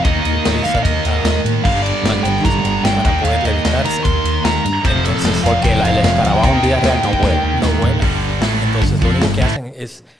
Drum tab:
CC |----------------|x---------------|----------------|----------------|
RD |x-x-x-x-x-x-x-x-|--x-x-x-x-x-x-x-|x-x-x-x-x-x-x-x-|x-x-x-x-x-x-x-x-|
HH |----------------|----------------|----------------|----------------|
SD |----o-------o---|----o-------o---|----o-------o---|----o-------o---|
FT |----------------|----------------|----------------|----------------|
BD |o------oo-------|o-------o-----o-|--------o-------|o-------o-------|

CC |----------------|----------------|
RD |x-x-x-x---------|----------------|
HH |----------------|o---o---o---o---|
SD |----o---o---o---|----o-------o---|
FT |--------------o-|----------------|
BD |o------oo-------|o-------o-o---o-|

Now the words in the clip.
utilizan ah, magnetismo para poder levitarse. Entonces Porque la- el escarabajo en vida real no vuela. no vuela. Entonces lo único que hacen es